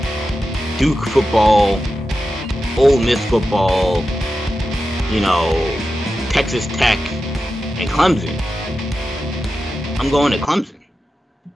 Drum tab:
HH |o---o---o---o---|o---o---o---o---|o---o---o-------|o---o---o---o---|
SD |--------o-------|--------o-------|--------o---o-oo|--------o-------|
BD |o-ooo-o----oooo-|o--ooooo-oo-oooo|o-ooo-o---o-----|o---o---o---o---|

HH |o---o---o---o---|
SD |--------o-------|
BD |o---o---o---o---|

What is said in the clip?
Duke football, Ole Miss football, you know, Texas Tech, and Clemson, I'm going to Clemson.